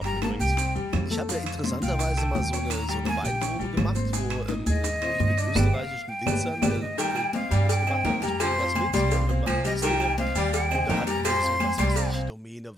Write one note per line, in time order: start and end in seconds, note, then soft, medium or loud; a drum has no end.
0.00 0.34 G1 medium
0.04 0.19 G3 medium
0.04 0.19 G4 medium
0.04 0.20 G5 medium
0.04 0.22 A#5 loud
0.04 high bongo soft
0.04 high conga soft
0.04 high timbale medium
0.04 maracas soft
0.22 0.37 A#3 medium
0.22 0.37 A#4 medium
0.22 0.29 A5 medium
0.22 0.37 A#5 medium
0.22 high bongo medium
0.22 high conga medium
0.22 high timbale medium
0.22 claves medium
0.22 maracas soft
0.40 0.73 C2 medium
0.40 0.55 G4 medium
0.40 0.73 G5 medium
0.40 0.55 G5 medium
0.40 0.55 G6 medium
0.40 high conga soft
0.40 maracas medium
0.57 0.72 C4 medium
0.57 0.72 C5 medium
0.57 0.73 C6 medium
0.57 high bongo medium
0.57 high timbale medium
0.57 maracas medium
0.75 0.92 E2 medium
0.75 1.05 G3 medium
0.75 1.05 G4 medium
0.75 1.05 G5 medium
0.75 high bongo soft
0.75 high conga soft
0.75 maracas soft
0.93 1.76 F2 medium
0.93 high bongo soft
0.93 low bongo medium
0.93 high conga medium
0.93 high timbale medium
0.93 low timbale medium
0.93 claves medium
0.93 maracas soft
1.11 1.26 A3 medium
1.11 1.26 A4 medium
1.11 1.26 A5 medium
1.11 high bongo soft
1.11 high conga medium
1.11 maracas medium
1.28 1.58 F3 medium
1.28 1.58 F4 medium
1.28 1.58 F5 medium
1.28 high bongo medium
1.28 high conga soft
1.28 maracas medium
1.46 high bongo soft
1.46 high conga soft
1.46 high timbale medium
1.46 claves medium
1.46 maracas soft
1.64 1.79 C4 medium
1.64 1.79 C5 medium
1.64 1.79 C6 medium
1.64 high bongo medium
1.64 high conga medium
1.64 high timbale medium
1.64 maracas soft
1.82 2.32 C2 medium
1.82 2.11 F4 medium
1.82 2.12 F5 medium
1.82 2.73 G5 medium
1.82 2.12 F6 medium
1.82 high conga medium
1.82 maracas medium
1.99 high bongo medium
1.99 high conga soft
1.99 high timbale medium
1.99 maracas medium
2.17 2.47 A3 medium
2.17 2.47 A4 medium
2.17 2.47 A5 medium
2.17 high bongo soft
2.17 high timbale medium
2.17 claves medium
2.17 maracas soft
2.35 3.18 D#2 medium
2.35 high bongo soft
2.35 low bongo medium
2.35 high conga medium
2.35 maracas soft
2.52 2.82 C#4 medium
2.52 2.82 C#5 medium
2.52 2.82 C#6 medium
2.52 high bongo soft
2.52 high timbale medium
2.52 maracas medium
2.70 2.89 A#5 loud
2.70 high bongo medium
2.70 high conga soft
2.70 high timbale medium
2.70 claves medium
2.70 maracas medium
2.88 3.03 G3 medium
2.88 3.03 G4 medium
2.88 3.03 G5 medium
2.88 2.96 A#5 loud
2.88 high bongo soft
2.88 high timbale medium
2.88 maracas soft
3.05 3.21 A#3 medium
3.05 3.21 A#4 medium
3.05 3.27 G#5 loud
3.05 3.21 A#5 medium
3.05 high bongo medium
3.05 high conga medium
3.05 high timbale medium
3.05 claves medium
3.05 maracas soft
3.23 3.57 A#1 medium
3.23 3.38 G4 medium
3.23 3.39 G5 medium
3.23 3.60 G5 medium
3.23 3.39 G6 medium
3.23 high conga soft
3.23 maracas medium
3.41 3.56 C#4 medium
3.41 3.56 C#5 medium
3.41 3.57 C#6 medium
3.41 high bongo medium
3.41 high timbale medium
3.41 maracas medium
3.59 3.76 A#1 medium
3.59 3.89 G3 medium
3.59 3.89 G4 medium
3.59 3.89 G5 medium
3.59 high bongo soft
3.59 high conga soft
3.59 maracas soft
3.77 4.60 G#1 medium
3.77 high bongo soft
3.77 low bongo medium
3.77 high conga medium
3.77 high timbale medium
3.77 low timbale medium
3.77 claves medium
3.77 maracas soft
3.95 4.10 C4 medium
3.95 4.10 C5 medium
3.95 4.10 C6 medium
3.95 high bongo soft
3.95 high conga medium
3.95 maracas medium
4.13 4.42 G#3 medium
4.13 4.42 G#4 medium
4.13 4.42 G#5 medium
4.13 high bongo medium
4.13 high conga soft
4.13 maracas medium
4.30 high bongo soft
4.30 high conga soft
4.30 high timbale medium
4.30 claves medium
4.30 maracas soft
4.48 4.63 D#4 medium
4.48 4.63 D#5 medium
4.48 4.63 D#6 medium
4.48 high bongo medium
4.48 high conga medium
4.48 high timbale medium
4.48 maracas soft
4.66 5.16 D#2 medium
4.66 4.95 G#4 medium
4.66 5.58 D#5 loud
4.66 4.96 G#5 medium
4.66 4.96 G#6 medium
4.66 high conga medium
4.66 maracas medium
4.84 high bongo medium
4.84 high conga soft
4.84 high timbale medium
4.84 maracas medium
5.02 5.31 C4 medium
5.02 5.32 C5 medium
5.02 5.32 C6 medium
5.02 high bongo soft
5.02 high conga soft
5.02 high timbale medium
5.02 claves medium
5.02 maracas soft
5.20 5.53 G2 medium
5.20 high bongo soft
5.20 low bongo medium
5.20 high conga medium
5.20 maracas soft
5.38 5.52 D4 medium
5.38 5.52 D5 medium
5.38 5.53 D6 medium
5.38 high bongo soft
5.38 high timbale medium
5.38 maracas medium
5.55 5.68 G1 loud
5.55 5.67 G4 loud
5.55 5.67 B4 loud
5.55 5.67 D5 loud
5.55 5.76 G5 loud
5.55 low bongo loud
5.55 high conga loud
5.55 high timbale medium
5.55 claves medium
5.55 maracas medium
5.74 6.10 F5 loud
6.09 6.80 G5 loud
6.26 6.40 G1 medium
6.26 6.38 G4 medium
6.26 6.38 B4 medium
6.26 6.38 D5 medium
6.26 low bongo medium
6.26 high conga medium
6.26 high timbale loud
6.26 claves loud
6.26 maracas loud
6.62 6.75 G1 medium
6.62 6.74 G4 medium
6.62 6.74 B4 medium
6.62 6.74 D5 medium
6.62 low bongo loud
6.62 high conga medium
6.62 high timbale medium
6.62 claves loud
6.62 maracas loud
6.81 6.97 D#5 medium
6.97 7.27 D#3 medium
6.97 7.27 G3 medium
6.97 7.28 G4 medium
6.97 7.28 G5 medium
6.97 7.32 G5 medium
6.97 cowbell loud
6.97 high conga soft
6.97 low agogo medium
6.97 maracas medium
7.16 high conga soft
7.16 low agogo loud
7.16 claves medium
7.16 maracas soft
7.33 7.48 C4 medium
7.33 7.48 C5 medium
7.33 7.49 D#5 medium
7.33 7.67 F5 loud
7.33 cowbell medium
7.33 high conga loud
7.33 maracas soft
7.51 8.01 G2 medium
7.51 7.80 G3 medium
7.51 7.81 G3 medium
7.51 7.81 G4 medium
7.51 7.81 G5 medium
7.51 cowbell medium
7.51 high conga soft
7.51 low agogo medium
7.51 maracas medium
7.69 8.24 G5 loud
7.69 cowbell loud
7.69 high conga soft
7.69 low agogo medium
7.69 maracas medium
7.87 8.16 C4 medium
7.87 8.16 C5 medium
7.87 8.16 D#5 medium
7.87 high conga soft
7.87 low agogo loud
7.87 claves medium
7.87 maracas soft
8.04 8.87 F2 loud
8.04 8.23 D#3 medium
8.04 cowbell medium
8.04 high conga medium
8.04 low timbale medium
8.04 maracas soft
8.22 8.52 G3 medium
8.22 8.52 G4 medium
8.22 8.52 G5 medium
8.22 8.42 A#5 loud
8.22 cowbell medium
8.22 high conga medium
8.22 low agogo medium
8.22 maracas medium
8.40 8.69 F3 medium
8.40 8.93 C6 loud
8.40 cowbell loud
8.40 high conga soft
8.40 low agogo loud
8.40 claves medium
8.40 maracas medium
8.58 8.87 C4 medium
8.58 8.88 C5 medium
8.58 8.88 F5 medium
8.58 high conga soft
8.58 maracas soft
8.75 cowbell medium
8.75 high conga medium
8.75 low agogo loud
8.75 claves medium
8.75 maracas soft
8.93 9.43 C2 loud
8.93 9.23 G3 medium
8.93 9.08 G3 loud
8.93 9.08 G4 medium
8.93 9.09 G5 loud
8.93 9.26 C6 loud
8.93 cowbell medium
8.93 high conga medium
8.93 low agogo medium
8.93 maracas medium
9.11 9.26 C4 medium
9.11 9.26 C5 medium
9.11 9.26 F5 medium
9.11 cowbell loud
9.11 high conga soft
9.11 maracas medium
9.29 9.58 C4 medium
9.29 9.58 C5 medium
9.29 9.59 F5 medium
9.29 high conga soft
9.29 low agogo medium
9.29 maracas soft
9.46 10.30 C2 medium
9.46 9.65 F3 medium
9.46 cowbell medium
9.46 high conga medium
9.46 low agogo loud
9.46 claves medium
9.46 maracas soft
9.64 9.79 G3 medium
9.64 9.79 G4 medium
9.64 9.72 D#5 medium
9.64 9.79 G5 medium
9.64 cowbell medium
9.64 high conga soft
9.64 maracas medium
9.81 10.11 D#3 loud
9.81 10.11 G3 medium
9.81 10.11 G4 medium
9.81 10.11 G5 medium
9.81 10.16 G5 medium
9.81 cowbell loud
9.81 high conga soft
9.81 low agogo medium
9.81 maracas loud
10.00 high conga soft
10.00 low agogo loud
10.00 claves medium
10.00 maracas soft
10.18 10.32 C4 medium
10.18 10.33 C5 medium
10.18 10.33 D#5 medium
10.18 10.51 F5 loud
10.18 cowbell medium
10.18 high conga loud
10.18 maracas soft
10.35 10.85 D#2 loud
10.35 10.65 G3 loud
10.35 10.65 G3 medium
10.35 10.65 G4 loud
10.35 10.65 G5 loud
10.35 cowbell medium
10.35 low agogo medium
10.35 maracas medium
10.53 11.04 G5 loud
10.53 cowbell loud
10.53 low agogo medium
10.53 maracas loud
10.71 11.00 C4 medium
10.71 11.00 C5 medium
10.71 11.01 D#5 medium
10.71 high conga soft
10.71 low agogo loud
10.71 claves medium
10.71 maracas soft
10.89 11.72 F2 loud
10.89 11.08 D#3 medium
10.89 cowbell medium
10.89 high conga medium
10.89 low timbale medium
10.89 maracas soft
11.07 11.36 G3 medium
11.07 11.36 G4 medium
11.07 11.36 G5 medium
11.07 11.24 A#5 loud
11.07 cowbell medium
11.07 low agogo medium
11.07 maracas medium
11.25 11.54 F3 medium
11.25 11.74 C6 loud
11.25 cowbell loud
11.25 high conga soft
11.25 low agogo loud
11.25 claves medium
11.25 maracas medium
11.42 11.72 C4 medium
11.42 11.72 C5 medium
11.42 11.72 F5 medium
11.42 high conga soft
11.42 maracas soft
11.60 cowbell medium
11.60 high conga loud
11.60 low agogo loud
11.60 claves medium
11.60 maracas soft
11.78 12.27 C2 medium
11.78 11.93 G3 medium
11.78 12.08 G3 medium
11.78 11.93 G4 loud
11.78 11.93 G5 medium
11.78 12.11 C6 loud
11.78 cowbell medium
11.78 high conga loud
11.78 low agogo medium
11.78 maracas medium
11.96 12.10 C4 medium
11.96 12.11 C5 medium
11.96 12.11 F5 medium
11.96 cowbell loud
11.96 high conga soft
11.96 maracas medium
12.14 12.30 C4 medium
12.14 12.30 C5 medium
12.14 12.30 F5 medium
12.14 high conga soft
12.14 low agogo medium
12.14 maracas soft